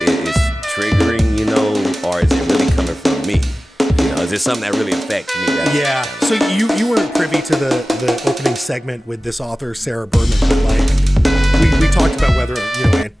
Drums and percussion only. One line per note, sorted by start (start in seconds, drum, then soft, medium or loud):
0.07 snare loud
0.07 ride medium
0.26 ride medium
0.36 kick medium
0.63 ride medium
0.82 ride medium
0.92 kick medium
1.00 snare loud
1.00 ride medium
1.19 kick loud
1.19 ride medium
1.38 ride medium
1.48 snare soft
1.56 snare loud
1.56 ride medium
1.75 snare soft
1.75 ride medium
1.85 snare medium
1.94 ride medium
2.04 ride soft
2.12 ride medium
2.22 kick loud
2.31 snare loud
2.31 ride medium
2.41 snare soft
2.50 snare medium
2.50 ride medium
2.55 snare medium
2.55 ride medium
2.60 snare loud
2.60 ride medium
2.68 kick loud
2.68 ride medium
2.78 snare medium
2.87 ride medium
3.05 snare loud
3.05 ride medium
3.24 ride medium
3.34 kick medium
3.43 ride medium
3.80 snare loud
3.80 ride medium
3.90 kick loud
3.99 snare loud
3.99 ride medium
4.17 snare soft
4.17 ride medium
4.36 ride medium
4.46 snare soft
4.54 ride medium
4.73 snare medium
4.73 ride medium
4.92 snare medium
4.92 ride medium
5.02 ride soft
5.10 ride medium
5.29 ride medium
5.48 snare medium
5.48 ride medium
5.66 snare medium
5.66 ride medium
5.85 ride medium
6.04 ride medium
6.22 snare medium
6.22 ride medium
6.41 snare medium
6.59 ride medium
6.69 snare medium
6.78 ride medium
6.97 snare medium
6.97 ride medium
7.15 snare medium
7.15 ride medium
7.34 snare medium
7.34 ride medium
7.53 snare medium
7.53 ride medium
7.71 snare medium
7.71 ride medium
7.90 snare medium
7.90 ride medium
8.00 ride soft
8.08 snare medium
8.08 ride medium
8.18 ride medium
8.27 snare medium
8.27 ride medium
8.37 ride medium
8.46 snare medium
8.46 ride medium
8.56 ride medium
10.13 kick loud
10.13 crash medium
10.13 ride medium
10.32 ride medium
10.42 snare soft
10.51 snare loud
10.51 ride medium
10.69 snare soft
10.69 ride medium
10.79 snare medium
10.88 ride medium
10.98 ride soft
11.07 ride medium
11.17 kick loud
11.25 snare loud
11.25 ride medium
11.35 snare soft
11.44 ride medium
11.54 snare medium
11.62 kick loud
11.62 ride medium
11.72 snare medium
11.81 ride medium
12.00 snare loud
12.00 ride medium
12.18 ride medium
12.28 kick medium
12.56 ride medium
12.74 ride medium
12.84 kick loud
12.93 snare loud
12.93 ride medium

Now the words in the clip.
it's triggering, you know, or is it really coming from me? You know, is it something that really affects me? That's yeah kinda- so you you weren't privy to the the opening segment with this author sarah berman but like the, we we talked about whether you know an,